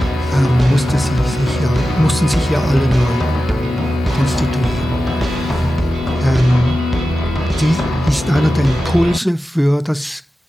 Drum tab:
SD |----o-------o---|----o-------o---|----o-------o---|----o-------o---|
T2 |------oo--------|-------o------o-|------oo--------|------oo--------|
FT |o--o--o---o--o--|o--o--o---o--o--|o--o--o---o--o--|o--o--o---o--o--|
BD |o---o---o---o---|o---o---o---o---|o---o---o---o---|o---o---o---o---|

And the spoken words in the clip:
Äh, musste sich ja, mussten sich ja alle neu konstituieren. Ähm, die ist einer der Impulse für das